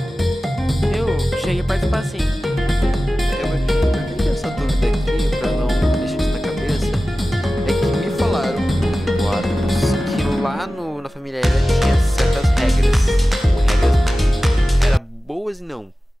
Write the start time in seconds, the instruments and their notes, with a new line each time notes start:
Already playing: synth stab F4 G#4 C#5
0.08 tambourine
0.19 analog synth bass F1, nylon-string guitar A#4, tambourine, muted conga, high conga
0.32 tambourine
0.43 nylon-string guitar F5, kick, mid tom, tambourine
0.57 analog synth bass F1, nylon-string guitar C4, tambourine, muted conga
0.69 tambourine, high conga, low conga
0.82 nylon-string guitar G#4, tambourine, high conga
0.94 analog synth bass F1, kick, mid tom, tambourine, muted conga
1.07 nylon-string guitar A#4, tambourine
1.19 tambourine
1.32 nylon-string guitar C5, tambourine, muted conga
1.44 analog synth bass F1, synth stab F4 G#4 C#5, nylon-string guitar C5, kick, mid tom, tambourine, high conga
1.57 tambourine
1.68 nylon-string guitar F4, tambourine, muted conga
1.82 analog synth bass C2, synth stab F4 G#4 C#5, tambourine, high conga, low conga
1.94 nylon-string guitar F4, kick, mid tom, tambourine
2.07 tambourine
2.18 analog synth bass F1, nylon-string guitar D#4, tambourine, muted conga, high conga
2.32 tambourine
2.44 nylon-string guitar A#4, kick, mid tom, tambourine
2.57 analog synth bass F1, nylon-string guitar F4, tambourine, muted conga
2.69 nylon-string guitar F4, tambourine, high conga, low conga
2.82 nylon-string guitar C4, synth stab F4 G#4 C#5, tambourine, high conga
2.94 analog synth bass F1, kick, mid tom, tambourine, muted conga
3.07 nylon-string guitar G#4, tambourine
3.19 nylon-string guitar F4, tambourine
3.32 nylon-string guitar C5, tambourine, muted conga
3.43 analog synth bass F1, synth stab C4 D#4 F4 G#4 D#5, nylon-string guitar F4, kick, mid tom, tambourine, high conga
3.57 tambourine
3.68 nylon-string guitar A#4, mid tom, tambourine, muted conga
3.82 analog synth bass C2, synth stab C4 D#4 F4 G#4 D#5, tambourine, high conga, low conga
3.94 nylon-string guitar F4, kick, mid tom, tambourine
4.07 tambourine
4.19 analog synth bass F1, nylon-string guitar A#4, mid tom, tambourine, muted conga, high conga
4.33 tambourine
4.44 nylon-string guitar F5, kick, mid tom, tambourine
4.57 analog synth bass F1, nylon-string guitar C4, tambourine, muted conga
4.69 mid tom, tambourine, high conga, low conga
4.82 nylon-string guitar G#4, tambourine, high conga
4.93 analog synth bass F1, kick, mid tom, tambourine, muted conga
5.07 nylon-string guitar A#4, tambourine
5.19 mid tom, tambourine
5.32 nylon-string guitar C5, tambourine, muted conga
5.44 analog synth bass F1, synth stab C4 D#4 F4 G#4 D#5, nylon-string guitar C5, kick, mid tom, tambourine, high conga
5.57 tambourine
5.69 nylon-string guitar F4, mid tom, tambourine, muted conga
5.82 analog synth bass C2, synth stab C4 D#4 F4 G#4 D#5, tambourine, high conga, low conga
5.94 nylon-string guitar F4, kick, mid tom, tambourine
6.07 tambourine
6.19 analog synth bass F1, nylon-string guitar D#4, mid tom, tambourine, muted conga, high conga
6.32 tambourine
6.44 nylon-string guitar A#4, kick, mid tom, tambourine
6.57 analog synth bass F1, nylon-string guitar F4, tambourine, muted conga
6.68 mid tom, tambourine, high conga, low conga
6.82 nylon-string guitar G#4, tambourine, high conga
6.94 analog synth bass F1, kick, mid tom, tambourine, muted conga
7.07 nylon-string guitar F4, tambourine
7.19 mid tom, tambourine
7.32 nylon-string guitar F4, mid tom, tambourine, muted conga
7.43 analog synth bass F1, nylon-string guitar F4, synth stab F4 G#4 C#5, kick, mid tom, tambourine, high conga
7.57 mid tom, tambourine
7.69 nylon-string guitar A#4, mid tom, tambourine, muted conga
7.82 analog synth bass C2, synth stab F4 G#4 C#5, mid tom, tambourine, high conga, low conga
7.94 nylon-string guitar F4, kick, mid tom, tambourine
8.07 mid tom, tambourine
8.18 analog synth bass F1, nylon-string guitar A#4, mid tom, tambourine, muted conga, high conga
8.32 mid tom, tambourine
8.44 nylon-string guitar F5, kick, mid tom, tambourine
8.57 analog synth bass F1, nylon-string guitar C4, mid tom, tambourine, muted conga
8.69 mid tom, tambourine, high conga, low conga
8.82 nylon-string guitar G#4, mid tom, tambourine, high conga
8.94 analog synth bass F1, kick, mid tom, tambourine, muted conga
9.07 nylon-string guitar A#4, mid tom, tambourine
9.19 mid tom, tambourine
9.32 nylon-string guitar C5, mid tom, tambourine, muted conga
9.44 analog synth bass F1, synth stab F4 G#4 C#5, nylon-string guitar C5, kick, mid tom, tambourine, high conga
9.50 mid tom
9.57 mid tom, tambourine
9.63 mid tom
9.68 nylon-string guitar F4, mid tom, tambourine, muted conga
9.75 mid tom
9.82 analog synth bass C2, synth stab F4 G#4 C#5, mid tom, tambourine, high conga, low conga
9.88 mid tom
9.94 nylon-string guitar F4, kick, mid tom, tambourine
10.01 mid tom
10.07 mid tom, tambourine
10.13 mid tom
10.18 analog synth bass F1, nylon-string guitar D#4, kick, mid tom, tambourine, muted conga, high conga
10.25 mid tom
10.31 mid tom, tambourine
10.38 mid tom
11.44 analog synth bass F1, synth stab D#4 F4 G#4 C5 F5, nylon-string guitar F4, kick, clap, crash, tambourine
11.57 tambourine
11.69 nylon-string guitar A#4, open hi-hat
11.82 analog synth bass C2, synth stab D#4 F4 G#4 C5 F5, clap, tambourine
11.93 nylon-string guitar F4, kick, tambourine
12.07 tambourine
12.19 analog synth bass F1, nylon-string guitar A#4, clap, open hi-hat
12.33 tambourine
12.44 nylon-string guitar F5, kick, tambourine
12.57 analog synth bass F1, nylon-string guitar C4, clap, tambourine
12.69 open hi-hat
12.82 nylon-string guitar G#4, tambourine
12.94 analog synth bass F1, kick, clap, tambourine
13.07 nylon-string guitar A#4, tambourine
13.19 open hi-hat
13.32 nylon-string guitar C5, clap, tambourine
13.44 analog synth bass F1, synth stab D#4 F4 G#4 C5 F5, nylon-string guitar C5, kick
13.57 tambourine
13.69 nylon-string guitar F4, clap, open hi-hat
13.82 analog synth bass C2, synth stab D#4 F4 G#4 C5 F5, tambourine
13.93 nylon-string guitar F4, kick, tambourine
14.07 clap, tambourine
14.19 analog synth bass F1, nylon-string guitar D#4, mid tom, open hi-hat
14.33 tambourine
14.44 nylon-string guitar A#4, kick, clap, tambourine
14.57 analog synth bass F1, nylon-string guitar F4, tambourine
14.69 open hi-hat
14.82 nylon-string guitar G#4, clap, tambourine
14.94 analog synth bass F1, kick, tambourine